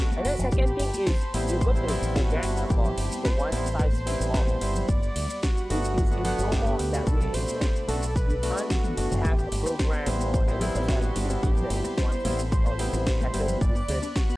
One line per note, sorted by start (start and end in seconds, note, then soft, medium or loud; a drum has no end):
0.00 0.52 F#4 loud
0.00 0.50 A5 medium
0.00 4.84 B5 medium
0.00 0.50 D6 medium
0.12 high conga medium
0.12 cabasa soft
0.12 shaker soft
0.25 0.35 F#1 medium
0.25 open hi-hat loud
0.39 0.48 F#1 medium
0.39 low conga medium
0.39 cabasa medium
0.39 shaker medium
0.51 0.72 A1 loud
0.51 1.08 G4 loud
0.51 4.84 A5 medium
0.51 4.84 C6 medium
0.51 kick loud
0.51 high conga medium
0.51 cabasa medium
0.51 shaker medium
0.66 cabasa soft
0.66 shaker soft
0.79 0.89 G1 medium
0.79 open hi-hat loud
0.79 ride medium
0.94 high conga medium
0.94 cabasa medium
0.94 shaker medium
1.07 1.61 C5 loud
1.07 kick loud
1.07 snare loud
1.07 cabasa medium
1.07 shaker medium
1.21 cabasa soft
1.21 shaker soft
1.34 1.96 A1 medium
1.34 1.72 G3 loud
1.34 1.72 B3 medium
1.34 1.72 C4 medium
1.34 1.72 E4 loud
1.34 open hi-hat loud
1.34 ride medium
1.34 high conga loud
1.47 cabasa medium
1.47 shaker medium
1.61 2.12 C5 loud
1.61 kick loud
1.61 cabasa medium
1.61 shaker medium
1.74 1.85 G3 medium
1.74 1.85 B3 medium
1.74 1.85 C4 medium
1.74 1.85 E4 medium
1.74 high conga medium
1.74 cabasa soft
1.74 shaker soft
1.88 2.53 G3 loud
1.88 2.53 B3 medium
1.88 2.54 C4 medium
1.88 2.54 E4 loud
1.88 open hi-hat loud
1.88 ride medium
1.88 low conga medium
2.02 2.37 A1 loud
2.02 cabasa medium
2.02 shaker medium
2.16 2.72 F#4 loud
2.16 kick loud
2.16 snare loud
2.16 cabasa medium
2.16 shaker medium
2.30 high conga loud
2.30 cabasa soft
2.30 shaker soft
2.43 2.63 G1 medium
2.43 open hi-hat loud
2.43 ride medium
2.56 3.48 G3 medium
2.56 3.49 B3 medium
2.56 3.49 C4 medium
2.56 3.49 E4 medium
2.56 cabasa medium
2.56 shaker medium
2.70 2.90 A1 loud
2.70 3.24 G4 loud
2.70 kick loud
2.70 high conga medium
2.70 cabasa medium
2.70 shaker medium
2.84 low conga medium
2.84 cabasa soft
2.84 shaker soft
2.97 3.07 G1 loud
2.97 open hi-hat loud
2.97 ride medium
3.11 high conga medium
3.11 cabasa medium
3.11 shaker medium
3.25 3.76 C5 loud
3.25 kick loud
3.25 snare loud
3.25 cabasa medium
3.25 shaker medium
3.39 cabasa soft
3.39 shaker soft
3.52 4.14 A1 medium
3.52 3.67 G3 medium
3.52 3.67 B3 medium
3.52 3.67 C4 medium
3.52 3.68 E4 loud
3.52 open hi-hat loud
3.52 ride medium
3.52 high conga medium
3.66 cabasa medium
3.66 shaker medium
3.79 4.30 C5 loud
3.79 kick loud
3.79 cabasa medium
3.79 shaker medium
3.93 high conga medium
3.93 cabasa soft
3.93 shaker soft
4.06 4.58 G3 loud
4.06 4.58 B3 medium
4.06 4.58 C4 medium
4.06 4.58 E4 loud
4.06 open hi-hat loud
4.06 ride medium
4.20 4.55 A1 loud
4.20 cabasa medium
4.20 shaker medium
4.34 4.90 C5 loud
4.34 kick loud
4.34 snare loud
4.34 cabasa medium
4.34 shaker medium
4.47 high conga medium
4.47 cabasa soft
4.47 shaker soft
4.61 4.81 G1 medium
4.61 4.85 G3 medium
4.61 4.85 B3 medium
4.61 4.86 C4 medium
4.61 4.86 E4 medium
4.61 open hi-hat loud
4.61 ride medium
4.75 low conga medium
4.75 cabasa medium
4.75 shaker medium
4.88 5.08 G1 loud
4.88 7.05 G3 medium
4.88 5.45 D5 loud
4.88 7.04 F#5 medium
4.88 9.21 B5 medium
4.88 kick loud
4.88 high conga medium
4.88 cabasa medium
4.88 shaker medium
5.02 cabasa soft
5.02 shaker soft
5.16 5.26 D2 loud
5.16 open hi-hat loud
5.16 ride medium
5.29 high conga medium
5.29 cabasa medium
5.29 shaker medium
5.43 5.70 F#4 loud
5.43 kick loud
5.43 snare loud
5.43 cabasa medium
5.43 shaker medium
5.57 cabasa soft
5.57 shaker soft
5.70 6.32 G1 medium
5.70 6.08 A3 loud
5.70 6.08 B3 medium
5.70 6.08 D4 medium
5.70 6.54 F#4 loud
5.70 6.08 F#4 loud
5.70 open hi-hat loud
5.70 ride medium
5.70 high conga medium
5.84 cabasa medium
5.84 shaker medium
5.98 kick loud
5.98 cabasa medium
5.98 shaker medium
6.11 6.21 A3 medium
6.11 6.21 B3 medium
6.11 6.22 D4 medium
6.11 6.22 F#4 medium
6.11 high conga medium
6.11 cabasa soft
6.11 shaker soft
6.24 6.89 A3 loud
6.24 6.90 B3 medium
6.24 6.90 D4 medium
6.24 6.90 F#5 loud
6.24 open hi-hat loud
6.24 ride medium
6.24 low conga medium
6.38 6.73 G1 loud
6.38 cabasa medium
6.38 shaker medium
6.52 7.06 G4 loud
6.52 kick loud
6.52 snare loud
6.52 cabasa medium
6.52 shaker medium
6.66 high conga medium
6.66 cabasa soft
6.66 shaker soft
6.79 6.99 D2 medium
6.79 open hi-hat loud
6.79 ride medium
6.92 7.85 B2 medium
6.92 7.85 A3 medium
6.92 7.86 D4 medium
6.92 7.86 F#4 medium
6.92 cabasa medium
6.92 shaker medium
7.06 7.27 B1 loud
7.06 9.23 A4 medium
7.06 7.36 A4 loud
7.06 9.23 D5 medium
7.06 kick loud
7.06 high conga medium
7.06 cabasa medium
7.06 shaker medium
7.20 low conga medium
7.20 cabasa soft
7.20 shaker soft
7.34 7.44 A1 loud
7.34 7.88 C5 loud
7.34 open hi-hat loud
7.34 ride medium
7.47 high conga medium
7.47 cabasa medium
7.47 shaker medium
7.61 kick loud
7.61 snare loud
7.61 cabasa medium
7.61 shaker medium
7.76 cabasa soft
7.76 shaker soft
7.88 8.51 B1 medium
7.88 8.03 A3 medium
7.88 8.04 B3 medium
7.88 8.04 D4 medium
7.88 8.04 F#4 loud
7.88 8.14 A4 loud
7.88 open hi-hat loud
7.88 ride medium
7.88 high conga loud
8.02 cabasa medium
8.02 shaker medium
8.16 8.67 B4 loud
8.16 kick loud
8.16 cabasa medium
8.16 shaker medium
8.30 high conga medium
8.30 cabasa soft
8.30 shaker soft
8.43 8.94 A3 medium
8.43 8.94 B3 medium
8.43 8.94 D4 medium
8.43 8.95 F#4 loud
8.43 open hi-hat loud
8.43 ride medium
8.57 cabasa medium
8.57 shaker medium
8.70 9.26 F#4 loud
8.70 kick loud
8.70 snare loud
8.70 high tom medium
8.70 cabasa medium
8.70 shaker medium
8.84 high tom medium
8.84 high conga medium
8.84 cabasa soft
8.84 shaker soft
8.97 9.07 F#1 medium
8.97 9.22 A3 medium
8.97 9.22 B3 medium
8.97 9.22 D4 medium
8.97 9.22 F#4 medium
8.97 open hi-hat loud
8.97 ride medium
9.11 9.21 F#1 medium
9.11 mid tom medium
9.11 low conga medium
9.11 cabasa medium
9.11 shaker medium
9.24 9.45 A1 loud
9.24 9.36 G3 loud
9.24 9.81 G4 loud
9.24 13.57 A5 medium
9.24 14.36 B5 medium
9.24 13.57 C6 medium
9.24 kick loud
9.24 high conga medium
9.24 cabasa medium
9.24 shaker medium
9.38 9.50 B3 loud
9.38 cabasa soft
9.38 shaker soft
9.52 9.62 G1 loud
9.52 9.60 A3 medium
9.52 open hi-hat loud
9.52 ride medium
9.65 9.73 C4 loud
9.65 high conga medium
9.65 cabasa medium
9.65 shaker medium
9.79 9.87 G3 medium
9.79 10.33 C5 loud
9.79 kick loud
9.79 snare loud
9.79 cabasa medium
9.79 shaker medium
9.92 10.04 B3 loud
9.92 cabasa soft
9.92 shaker soft
10.06 10.69 A1 medium
10.06 10.44 G3 loud
10.06 10.14 G3 medium
10.06 10.44 B3 medium
10.06 10.44 C4 medium
10.06 10.45 E4 loud
10.06 open hi-hat loud
10.06 ride medium
10.06 high conga medium
10.20 10.32 C4 medium
10.20 cabasa medium
10.20 shaker medium
10.34 10.45 G3 loud
10.34 10.85 C5 loud
10.34 kick loud
10.34 cabasa medium
10.34 shaker medium
10.47 10.58 G3 medium
10.47 10.58 B3 medium
10.47 10.59 B3 loud
10.47 10.58 C4 medium
10.47 10.58 E4 medium
10.47 high conga medium
10.47 cabasa soft
10.47 shaker soft
10.60 11.26 G3 loud
10.60 10.69 A3 medium
10.60 11.26 B3 loud
10.60 11.26 C4 medium
10.60 11.26 E4 loud
10.60 open hi-hat loud
10.60 ride medium
10.60 low conga loud
10.75 11.10 A1 loud
10.75 10.83 C4 loud
10.75 cabasa medium
10.75 shaker medium
10.88 10.96 G3 medium
10.88 11.39 F#4 loud
10.88 kick loud
10.88 snare loud
10.88 cabasa medium
10.88 shaker medium
11.02 11.14 B3 loud
11.02 high conga medium
11.02 cabasa soft
11.02 shaker soft
11.16 11.36 G1 medium
11.16 11.24 G3 medium
11.16 open hi-hat loud
11.16 ride medium
11.28 12.21 G3 medium
11.28 12.21 B3 medium
11.28 12.22 C4 medium
11.28 11.41 C4 medium
11.28 12.22 E4 medium
11.28 cabasa medium
11.28 shaker medium
11.43 11.63 A1 loud
11.43 11.55 G3 loud
11.43 11.94 G4 loud
11.43 kick loud
11.43 high conga loud
11.43 cabasa medium
11.43 shaker medium
11.57 11.68 B3 loud
11.57 low conga medium
11.57 cabasa soft
11.57 shaker soft
11.70 11.80 G1 loud
11.70 11.78 A3 medium
11.70 open hi-hat loud
11.70 ride medium
11.84 11.92 C4 loud
11.84 high conga medium
11.84 cabasa medium
11.84 shaker medium
11.97 12.05 G3 medium
11.97 12.48 C5 loud
11.97 kick loud
11.97 snare loud
11.97 cabasa medium
11.97 shaker medium
12.11 12.23 B3 loud
12.11 cabasa soft
12.11 shaker soft
12.24 12.87 A1 medium
12.24 12.40 G3 medium
12.24 12.33 G3 medium
12.24 12.40 B3 medium
12.24 12.40 C4 medium
12.24 12.40 E4 loud
12.24 open hi-hat loud
12.24 ride medium
12.24 high conga loud
12.39 12.50 C4 medium
12.39 cabasa medium
12.39 shaker medium
12.52 12.64 G3 loud
12.52 13.03 C5 loud
12.52 kick loud
12.52 cabasa medium
12.52 shaker medium
12.66 12.77 B3 loud
12.66 high conga medium
12.66 cabasa soft
12.66 shaker soft
12.79 13.30 G3 loud
12.79 12.87 A3 medium
12.79 13.31 B3 medium
12.79 13.31 C4 medium
12.79 13.31 E4 loud
12.79 open hi-hat loud
12.79 ride medium
12.93 13.28 A1 loud
12.93 13.01 C4 loud
12.93 cabasa medium
12.93 shaker medium
13.06 13.14 G3 medium
13.06 13.57 C5 loud
13.06 kick loud
13.06 snare loud
13.06 cabasa medium
13.06 shaker medium
13.20 13.32 B3 loud
13.20 high conga medium
13.20 cabasa soft
13.20 shaker soft
13.33 13.54 G1 medium
13.33 13.58 G3 medium
13.33 13.42 G3 medium
13.33 13.58 B3 medium
13.33 13.58 C4 medium
13.33 13.58 E4 medium
13.33 open hi-hat loud
13.33 ride medium
13.48 13.59 C4 medium
13.48 low conga medium
13.48 cabasa medium
13.48 shaker medium
13.61 13.81 G1 loud
13.61 13.73 F#3 loud
13.61 14.17 D5 loud
13.61 14.36 F#6 medium
13.61 kick loud
13.61 high conga medium
13.61 cabasa medium
13.61 shaker medium
13.75 13.86 B3 loud
13.75 cabasa soft
13.75 shaker soft
13.88 13.98 D2 loud
13.88 13.96 G3 medium
13.88 open hi-hat loud
13.88 ride medium
14.02 14.10 D4 loud
14.02 high conga medium
14.02 cabasa medium
14.02 shaker medium
14.16 14.23 F#3 medium
14.16 14.36 F#4 loud
14.16 kick loud
14.16 snare loud
14.16 cabasa medium
14.16 shaker medium
14.29 14.36 B3 loud
14.29 cabasa soft
14.29 shaker soft